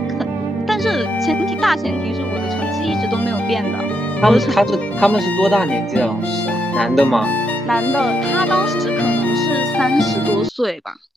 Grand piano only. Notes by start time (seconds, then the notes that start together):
Already playing: G2 D3 D4
0.00 A#3
0.14 D4
0.27 G2
0.40 D3
0.54 A#3
0.67 D4
0.79 G2
1.06 A#3
1.32 G4
1.58 D4
1.84 F#2
2.10 A3
2.35 A4
2.61 D4
2.87 G2
3.13 G3
3.38 A#4
3.64 D4
3.90 D3
4.16 G3
4.42 A#4
4.67 D4
4.93 A#2
5.18 F3
5.43 A#4
5.69 D4
5.95 A2
6.21 F3
6.47 C5
6.72 F4
6.98 A#2
7.23 F3
7.48 D5
7.73 F4
7.99 A#3
8.23 F3
8.48 D5
8.74 F4
8.99 A#2
9.24 F3
9.49 D5
9.74 F4
9.99 A2
10.25 F3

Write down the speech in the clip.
很，但是前提大前提是我的成绩一直都没有变的。他们是他是他们是多大年纪的老师啊？男的吗？男的，他当时可能是三十多岁吧，